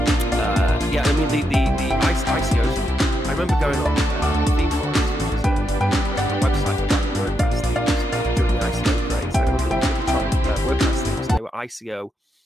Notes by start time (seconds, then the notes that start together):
Already playing: A#2 A#3 D4 F4 A#4 D5 F5
0.07 kick, snare, clap, closed hi-hat
0.20 closed hi-hat
0.32 A#1 A#2 D4 F4 A#4 D5 F5, open hi-hat
0.44 A#1, closed hi-hat
0.56 kick, closed hi-hat
0.68 A#1, closed hi-hat
0.81 A#1, snare, open hi-hat
0.93 A#1, closed hi-hat
1.05 A#2 D4 F4 A#4 D5, kick, snare, clap, closed hi-hat
1.17 closed hi-hat
1.29 A#1, open hi-hat
1.42 F1, closed hi-hat
1.54 C3 C4 E4 G4 C5 E5 G5, kick, closed hi-hat
1.66 C2, closed hi-hat
1.78 C2, open hi-hat
1.90 G1 C3 C4 E4 G4 C5 E5 G5, closed hi-hat
2.03 kick, snare, clap, closed hi-hat
2.15 closed hi-hat
2.27 C2 C3 C4 E4 G4 C5 E5 G5, clap, open hi-hat
2.39 G1, closed hi-hat
2.51 kick, closed hi-hat
2.64 C2, snare, closed hi-hat
2.76 G1, open hi-hat
2.88 C2, closed hi-hat
3.00 C3 C4 E4 G4 C5, kick, snare, clap, closed hi-hat
3.12 closed hi-hat
3.25 G1, open hi-hat
3.37 C2, closed hi-hat
3.49 D3 A3 D4 F#4 A4 F#5 A5, kick, closed hi-hat
3.61 D2, closed hi-hat
3.73 D2, open hi-hat
3.85 D2 D3 A3 D4 F#4 A4 D5 B5, closed hi-hat
3.98 kick, snare, clap, closed hi-hat
4.10 closed hi-hat
4.22 D2 D3 A3 D4 F#4 A4 F#5 D6, open hi-hat
4.34 D2, closed hi-hat
4.47 kick, closed hi-hat
4.59 D2, closed hi-hat
4.71 D2, snare, open hi-hat
4.83 D2, closed hi-hat
4.95 D3 A3 D4 F#4 A4, kick, snare, clap, closed hi-hat
5.08 closed hi-hat
5.20 A1, open hi-hat
5.32 A1, closed hi-hat
5.44 G3 B3 D4 G4 B4 D5 G5, kick, closed hi-hat
5.56 G1, closed hi-hat
5.68 G1, open hi-hat
5.81 G2 G3 D4 G4 B4 D5 G5, closed hi-hat
5.93 kick, snare, clap, closed hi-hat
6.05 closed hi-hat
6.17 G1 G3 D4 G4 B4 D5 F#5, clap, open hi-hat
6.29 G2, closed hi-hat
6.42 kick, closed hi-hat
6.54 G1, snare, closed hi-hat
6.66 G2, open hi-hat
6.78 G1, closed hi-hat
6.90 G3 D4 G4 B4 D5, kick, snare, clap, closed hi-hat
7.03 closed hi-hat
7.15 G2, open hi-hat
7.27 G1, closed hi-hat
7.39 A#2 A#3 D4 F4 A#4 D5 F5, kick, closed hi-hat
7.51 A#1, closed hi-hat
7.64 A#1, open hi-hat
7.76 A#1 A#2 D4 F4 A#4 D5 F5, closed hi-hat
7.88 kick, snare, clap, closed hi-hat
8.00 closed hi-hat
8.12 A#1 A#2 D4 F4 A#4 D5 F5, open hi-hat
8.25 A#1, closed hi-hat
8.37 kick, closed hi-hat
8.49 A#1, closed hi-hat
8.61 A#1, snare, open hi-hat
8.73 A#1, closed hi-hat
8.86 A#2 D4 F4 A#4 D5, kick, snare, clap, closed hi-hat
8.98 closed hi-hat
9.10 A#1, open hi-hat
9.22 F1, closed hi-hat
9.34 C3 C4 E4 G4 C5 E5 G5, kick, closed hi-hat
9.46 C2, closed hi-hat
9.59 C2, open hi-hat
9.71 G1 C3 C4 E4 G4 C5 E5 G5, closed hi-hat
9.83 kick, snare, clap, closed hi-hat
9.95 closed hi-hat
10.08 C2 C3 C4 E4 G4 C5 E5 G5, clap, open hi-hat
10.20 G1, closed hi-hat
10.32 kick, closed hi-hat
10.44 C2, snare, closed hi-hat
10.56 G1, open hi-hat
10.68 C2, closed hi-hat
10.81 C3 C4 E4 G4 C5, kick, snare, clap, closed hi-hat
10.93 closed hi-hat
11.05 G1, open hi-hat
11.17 C2, closed hi-hat
11.29 D3 A3 D4 F#4 A4 F#5 A5, kick, closed hi-hat